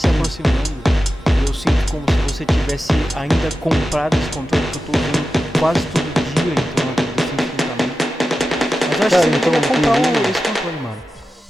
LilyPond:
\new DrumStaff \with { instrumentName = "Drums" } \drummode { \time 4/4 \tempo 4 = 147 <bd sn>8 hh8 <bd sn>8 hh8 <bd sn>8 hh8 <bd sn>8 hh8 | <bd sn>8 hh8 <bd sn>8 hh8 <bd sn>8 hh8 <bd sn>8 hh8 | <bd sn>8 hh8 <bd sn>8 hh8 <bd sn>8 hh8 <bd sn>8 hh8 | <bd sn>8 <hh sn>8 <bd sn>8 <hho sn>8 <bd sn>8 <hh sn>8 <bd sn>8 <hho sn>8 |
<bd sn>8 <hh sn>8 <bd sn>8 <hho sn>8 <bd sn>8 <hh sn>8 <bd sn>8 <hho sn>8 | <bd sn>16 sn16 <hh sn>16 sn16 <bd sn>16 sn16 <hho sn>16 sn16 <bd sn>16 sn16 <hh sn>16 sn16 <bd sn>16 sn16 <hho sn>16 sn16 | <bd sn>16 sn16 <hh sn>16 sn16 <bd sn>16 sn16 <hho sn>16 <hh sn>16 r4 r4 | }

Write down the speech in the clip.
se aproximando e eu sinto como se você tivesse ainda comprado esse controle, porque eu tô usando quase todo dia, então eu agradeço infinitamente. Mas eu acho Cara, que você deveria então, comprar o- esse controle, mano.